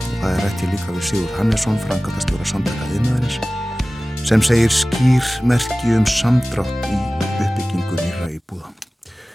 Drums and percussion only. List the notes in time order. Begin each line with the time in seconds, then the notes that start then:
0.01 closed hi-hat
0.38 snare, closed hi-hat
0.77 closed hi-hat
1.15 closed hi-hat
1.52 kick, closed hi-hat
1.91 closed hi-hat
2.28 kick, closed hi-hat
2.66 snare, closed hi-hat
3.04 closed hi-hat
3.42 closed hi-hat
3.79 kick, closed hi-hat
4.17 closed hi-hat
4.55 closed hi-hat
4.93 snare, closed hi-hat
5.30 closed hi-hat
5.69 closed hi-hat
6.06 kick, closed hi-hat
6.44 closed hi-hat
6.83 closed hi-hat
7.21 snare, closed hi-hat
7.59 closed hi-hat
7.97 closed hi-hat